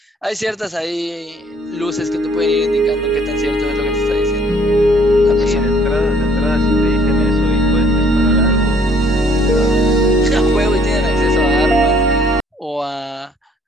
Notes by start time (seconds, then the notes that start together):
0.59 F#1 G#3 C#4 A#4 A#5
0.78 D#4
0.96 G#4
1.31 A#3
3.93 G#4
4.49 F3
6.70 D#4
7.66 F#4
9.48 A#4
11.71 F5